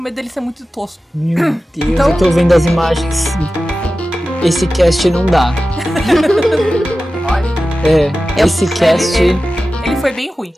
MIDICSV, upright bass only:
0, 0, Header, 1, 2, 480
1, 0, Start_track
1, 0, Tempo, 287632
1, 3036, Time_signature, 4, 2, 24, 8
1, 17008, End_track
2, 0, Start_track
2, 0, Title_t, "Upright bass"
2, 0, Program_c, 0, 32
2, 3025, Note_on_c, 0, 29, 83
2, 3700, Note_off_c, 0, 29, 0
2, 3748, Note_on_c, 0, 36, 87
2, 4423, Note_off_c, 0, 36, 0
2, 4474, Note_on_c, 0, 36, 74
2, 5587, Note_off_c, 0, 36, 0
2, 5687, Note_on_c, 0, 43, 84
2, 6131, Note_off_c, 0, 43, 0
2, 6168, Note_on_c, 0, 43, 63
2, 6388, Note_off_c, 0, 43, 0
2, 6408, Note_on_c, 0, 41, 80
2, 7515, Note_off_c, 0, 41, 0
2, 7608, Note_on_c, 0, 36, 83
2, 8276, Note_off_c, 0, 36, 0
2, 8326, Note_on_c, 0, 36, 83
2, 9435, Note_off_c, 0, 36, 0
2, 9510, Note_on_c, 0, 43, 85
2, 9963, Note_off_c, 0, 43, 0
2, 10003, Note_on_c, 0, 43, 60
2, 10226, Note_off_c, 0, 43, 0
2, 10244, Note_on_c, 0, 41, 78
2, 11352, Note_off_c, 0, 41, 0
2, 11438, Note_on_c, 0, 41, 81
2, 12108, Note_off_c, 0, 41, 0
2, 12159, Note_on_c, 0, 36, 82
2, 13267, Note_off_c, 0, 36, 0
2, 13353, Note_on_c, 0, 43, 85
2, 13800, Note_off_c, 0, 43, 0
2, 13830, Note_on_c, 0, 43, 63
2, 14051, Note_off_c, 0, 43, 0
2, 14061, Note_on_c, 0, 41, 77
2, 15174, Note_off_c, 0, 41, 0
2, 15253, Note_on_c, 0, 36, 84
2, 15929, Note_off_c, 0, 36, 0
2, 15970, Note_on_c, 0, 36, 80
2, 16424, Note_off_c, 0, 36, 0
2, 16447, Note_on_c, 0, 36, 84
2, 16635, Note_off_c, 0, 36, 0
2, 17008, End_track
0, 0, End_of_file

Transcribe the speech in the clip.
medo dele ser muito tosco. Meu Deus, Então- eu tô vendo as imagens. Esse cast não dá. Do, quê? do, do Holic? É, Eu- esse Ele, cast. ele, ele foi bem ruim.